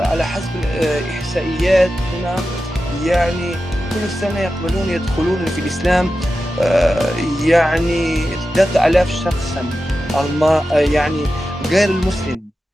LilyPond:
<<
  \new Staff \with { instrumentName = "Lead electric guitar" } { \time 4/4 \key f \major \tempo 4 = 78 f''8 g''4 a''8 a''4 d''8 e''8 | f''8 g''4 e''8 f''8 g''4 c''8 | d''8 e''8 d''8 e''8 f''4. d''8 | e''8 g''8 f''4 d''4 c''8 e''8 | }
  \new Staff \with { instrumentName = "Overdriven electric guitar" } { \time 4/4 \key f \major <bes, d bes d' f'>8 <bes d' f'>8 <d bes d' f'>8 <bes d' f'>4 <bes d' f'>8 <d bes d' f'>4 | <f, c f a c' f'>8 <f a c' f'>8 <f a c' f'>8 <f a c' f'>4 <f a c' f'>8 <f a c' f'>4 | <bes, d bes d' f'>8 <bes d' f'>8 <d bes d' f'>8 <bes d' f'>4 <bes d' f'>8 <d bes d' f'>4 | <f, c f a c' f'>8 <f a c' f'>8 <f a c' f'>8 <f a c' f'>4 <f a c' f'>8 <f a c' f'>4 | }
  \new Staff \with { instrumentName = "Picked electric bass" } { \clef bass \time 4/4 \key f \major bes,,8 bes,,8 bes,,8 bes,,8 bes,,8 bes,,8 bes,,8 bes,,8 | f,,8 f,,8 f,,8 f,,8 f,,8 f,,8 f,,8 c,8 | bes,,8 bes,,8 bes,,8 bes,,8 bes,,8 bes,,8 bes,,8 g,,8 | f,,8 f,,8 f,,8 f,,8 f,,8 f,,8 f,,8 f,,8 | }
  \new DrumStaff \with { instrumentName = "Drums" } \drummode { \time 4/4 <cymc bd>8 cymc16 bd16 <cymc sn>8 cymc8 <cymc bd>8 <cymc bd>8 <cymc sn>16 sn16 <cymc bd>8 | <cymc bd>8 cymc16 bd16 <cymc sn>8 cymc8 <cymc bd>8 <cymc bd>8 <cymc sn>16 sn16 <cymc bd>8 | <cymc bd>8 cymc16 bd16 <cymc sn>8 cymc8 <cymc bd>8 <cymc bd>8 <cymc sn>16 sn16 <cymc bd>8 | <cymc bd>8 cymc16 bd16 <cymc sn>8 cymc8 <cymc bd>8 <cymc bd>8 <cymc sn>16 sn16 <cymc bd>8 | }
>>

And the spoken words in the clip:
على حسب الإحصائيات هنا يعني كل سنة يقبلون يدخلون في الإسلام آه، يعني 3000 شخصا. الما يعني غير المسلم.